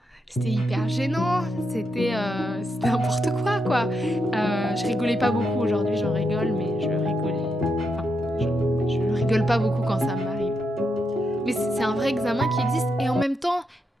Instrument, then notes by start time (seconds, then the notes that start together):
felt piano
0.36 B2
0.76 D#4
1.17 F#3
1.58 D#4
1.98 F#3
2.38 D#4
2.83 B2 F#5
3.03 D#5
3.23 D#4 F#4
3.46 D#5
3.65 F#3 B4
3.82 F#4
4.03 D#4 E4
4.24 F#4
4.43 F#3 D#5
4.64 F#5
4.84 D#4 B4
5.04 D#5
5.22 G#2 G#5
5.45 D#5
5.63 D#4 G#4
5.85 D#5
6.03 D#3 B4
6.22 G#4
6.42 D#4 F#4
6.64 G#4
6.83 D#3 D#5
7.05 G#5
7.23 D#4 B4
7.44 D#5
7.61 E2 G#5
7.83 E5
8.04 G#4
8.23 E5
8.40 B2 C#5
8.61 G#4
8.81 F#4
9.00 G#4
9.21 B2 E5
9.41 G#5
9.60 C#5
9.83 E5
10.01 C#3 G#5
10.21 E5
10.40 G#4
10.60 E5
10.77 G#3 C#5
10.97 G#4
11.16 F#4
11.37 G#4
11.56 G#3 E5
11.77 G#5
11.97 C#5
12.17 E5
12.41 B2 B5
12.57 F#5
12.78 B4
12.99 F#5
13.16 F#3 D#5